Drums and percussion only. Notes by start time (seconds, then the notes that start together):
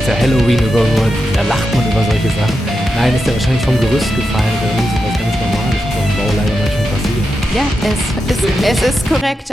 0.21 snare, open hi-hat
0.40 kick
0.58 kick, open hi-hat
0.97 snare, open hi-hat
1.34 kick, crash
1.72 snare, open hi-hat
1.92 kick
2.11 kick, open hi-hat
2.30 kick
2.48 snare, open hi-hat
2.86 kick, open hi-hat
3.25 snare, open hi-hat
3.44 kick
3.63 kick, open hi-hat
3.82 kick
4.01 snare, open hi-hat
4.39 kick, open hi-hat
4.78 snare, open hi-hat
4.96 kick
5.14 kick, open hi-hat
5.34 kick
5.52 snare, open hi-hat
5.72 kick
5.91 open hi-hat
6.28 snare, open hi-hat
6.48 kick
6.66 kick, open hi-hat
7.04 snare, open hi-hat
7.43 kick, crash
7.53 kick
7.72 kick
7.82 snare, open hi-hat
7.91 kick
8.01 kick
8.10 kick
8.20 open hi-hat
8.29 kick
8.39 kick
8.49 kick
8.58 snare, open hi-hat
8.77 kick
8.87 kick
8.97 kick, open hi-hat
9.06 kick
9.16 kick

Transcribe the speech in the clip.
ist ja Halloween, über, da lacht man über solche Sachen. Nein, ist der wahrscheinlich vom Gerüst gefallen oder irgend so was ganz Normales, was auf dem Bau leider manchmal passiert. Ja, es ist, wirklich? es ist korrekt.